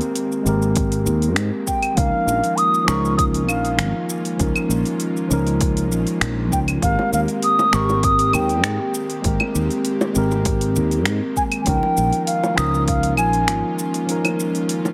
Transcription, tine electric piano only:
0, 0, Header, 1, 2, 480
1, 0, Start_track
1, 0, Tempo, 606061
1, 1562, Time_signature, 4, 2, 24, 8
1, 11827, End_track
2, 0, Start_track
2, 0, Title_t, "Tine electric piano"
2, 0, Program_c, 0, 4
2, 0, Control_c, 0, 64, 127
2, 0, Note_on_c, 0, 56, 73
2, 0, Note_on_c, 0, 60, 78
2, 0, Note_on_c, 0, 67, 75
2, 0, Note_on_c, 0, 70, 91
2, 327, Note_off_c, 0, 56, 0
2, 333, Note_off_c, 0, 60, 0
2, 339, Note_on_c, 0, 56, 93
2, 341, Note_off_c, 0, 67, 0
2, 347, Note_off_c, 0, 70, 0
2, 355, Note_on_c, 0, 60, 86
2, 370, Note_on_c, 0, 67, 88
2, 386, Note_on_c, 0, 70, 97
2, 1523, Note_off_c, 0, 56, 0
2, 1531, Note_off_c, 0, 60, 0
2, 1539, Note_off_c, 0, 67, 0
2, 1539, Note_on_c, 0, 53, 78
2, 1547, Note_off_c, 0, 70, 0
2, 1556, Note_on_c, 0, 61, 71
2, 1568, Note_on_c, 0, 63, 77
2, 1570, Control_c, 0, 64, 0
2, 1584, Note_on_c, 0, 70, 90
2, 1719, Control_c, 0, 64, 127
2, 2241, Note_off_c, 0, 53, 0
2, 2250, Note_on_c, 0, 53, 91
2, 2252, Note_off_c, 0, 61, 0
2, 2258, Note_off_c, 0, 63, 0
2, 2266, Note_off_c, 0, 70, 0
2, 2269, Note_on_c, 0, 61, 88
2, 2281, Note_on_c, 0, 63, 82
2, 2295, Note_on_c, 0, 70, 102
2, 3439, Note_off_c, 0, 53, 0
2, 3448, Note_off_c, 0, 61, 0
2, 3454, Note_off_c, 0, 63, 0
2, 3461, Note_off_c, 0, 70, 0
2, 3461, Note_on_c, 0, 53, 73
2, 3477, Note_on_c, 0, 61, 74
2, 3491, Note_on_c, 0, 63, 73
2, 3506, Note_on_c, 0, 70, 84
2, 4164, Note_off_c, 0, 53, 0
2, 4172, Note_off_c, 0, 61, 0
2, 4179, Note_off_c, 0, 63, 0
2, 4182, Note_on_c, 0, 53, 89
2, 4187, Note_off_c, 0, 70, 0
2, 4196, Note_on_c, 0, 61, 78
2, 4209, Note_on_c, 0, 63, 81
2, 4223, Note_on_c, 0, 70, 100
2, 5365, Note_off_c, 0, 53, 0
2, 5372, Note_off_c, 0, 61, 0
2, 5378, Note_off_c, 0, 63, 0
2, 5384, Note_on_c, 0, 56, 78
2, 5385, Note_off_c, 0, 70, 0
2, 5398, Note_on_c, 0, 60, 77
2, 5411, Control_c, 0, 64, 0
2, 5414, Note_on_c, 0, 67, 75
2, 5425, Note_on_c, 0, 70, 87
2, 5563, Control_c, 0, 64, 127
2, 6086, Note_off_c, 0, 56, 0
2, 6093, Note_off_c, 0, 60, 0
2, 6101, Note_off_c, 0, 67, 0
2, 6103, Note_on_c, 0, 56, 90
2, 6106, Note_off_c, 0, 70, 0
2, 6117, Note_on_c, 0, 60, 86
2, 6128, Note_on_c, 0, 67, 86
2, 6144, Note_on_c, 0, 70, 101
2, 7285, Note_off_c, 0, 56, 0
2, 7292, Note_off_c, 0, 60, 0
2, 7298, Note_off_c, 0, 67, 0
2, 7301, Note_on_c, 0, 56, 86
2, 7306, Note_off_c, 0, 70, 0
2, 7313, Note_on_c, 0, 60, 76
2, 7328, Note_on_c, 0, 67, 70
2, 7343, Note_on_c, 0, 70, 83
2, 8004, Note_off_c, 0, 56, 0
2, 8010, Note_off_c, 0, 60, 0
2, 8017, Note_off_c, 0, 67, 0
2, 8020, Note_on_c, 0, 56, 89
2, 8025, Note_off_c, 0, 70, 0
2, 8036, Note_on_c, 0, 60, 88
2, 8047, Note_on_c, 0, 67, 82
2, 8062, Note_on_c, 0, 70, 107
2, 9204, Note_off_c, 0, 56, 0
2, 9212, Note_off_c, 0, 60, 0
2, 9217, Note_off_c, 0, 67, 0
2, 9218, Note_on_c, 0, 53, 83
2, 9225, Note_off_c, 0, 70, 0
2, 9232, Note_on_c, 0, 61, 71
2, 9245, Note_on_c, 0, 63, 74
2, 9253, Control_c, 0, 64, 0
2, 9261, Note_on_c, 0, 70, 94
2, 9396, Control_c, 0, 64, 127
2, 9923, Note_off_c, 0, 53, 0
2, 9930, Note_off_c, 0, 61, 0
2, 9934, Note_on_c, 0, 53, 89
2, 9936, Note_off_c, 0, 63, 0
2, 9944, Note_off_c, 0, 70, 0
2, 9947, Note_on_c, 0, 61, 85
2, 9964, Note_on_c, 0, 63, 86
2, 9975, Note_on_c, 0, 70, 100
2, 11121, Note_off_c, 0, 53, 0
2, 11127, Note_off_c, 0, 61, 0
2, 11136, Note_off_c, 0, 63, 0
2, 11138, Note_on_c, 0, 53, 85
2, 11141, Note_off_c, 0, 70, 0
2, 11150, Note_on_c, 0, 61, 68
2, 11166, Note_on_c, 0, 63, 73
2, 11178, Note_on_c, 0, 70, 91
2, 11827, Note_off_c, 0, 53, 0
2, 11827, Note_off_c, 0, 61, 0
2, 11827, Note_off_c, 0, 63, 0
2, 11827, Note_off_c, 0, 70, 0
2, 11827, End_track
0, 0, End_of_file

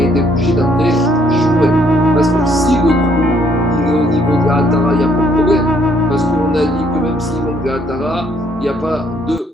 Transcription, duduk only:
0, 0, Header, 1, 2, 480
1, 0, Start_track
1, 0, Key_signature, -5, "minor"
1, 0, Tempo, 923077
1, 310, Time_signature, 4, 2, 24, 8
1, 4878, End_track
2, 0, Start_track
2, 0, Title_t, "Duduk"
2, 0, Program_c, 0, 69
2, 0, Note_on_c, 0, 58, 73
2, 52, Note_off_c, 0, 58, 0
2, 310, Note_on_c, 0, 61, 92
2, 553, Note_on_c, 0, 63, 114
2, 561, Note_off_c, 0, 61, 0
2, 1258, Note_on_c, 0, 61, 90
2, 1266, Note_off_c, 0, 63, 0
2, 1495, Note_on_c, 0, 60, 73
2, 1503, Note_off_c, 0, 61, 0
2, 1735, Note_on_c, 0, 58, 73
2, 1743, Note_off_c, 0, 60, 0
2, 2103, Note_off_c, 0, 58, 0
2, 2204, Note_on_c, 0, 61, 83
2, 2444, Note_on_c, 0, 63, 100
2, 2452, Note_off_c, 0, 61, 0
2, 3178, Note_on_c, 0, 61, 95
2, 3186, Note_off_c, 0, 63, 0
2, 3412, Note_on_c, 0, 60, 81
2, 3420, Note_off_c, 0, 61, 0
2, 3657, Note_on_c, 0, 58, 87
2, 3665, Note_off_c, 0, 60, 0
2, 4024, Note_off_c, 0, 58, 0
2, 4131, Note_on_c, 0, 57, 75
2, 4606, Note_on_c, 0, 58, 86
2, 4614, Note_off_c, 0, 57, 0
2, 4878, Note_off_c, 0, 58, 0
2, 4878, End_track
0, 0, End_of_file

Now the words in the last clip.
a été bouché d'après Shmuel. Parce que si le trou il est au niveau de la Hatara, il n'y a pas de problème. Parce qu'on a dit que même s'il manque de la Hatara, il n'y a pas de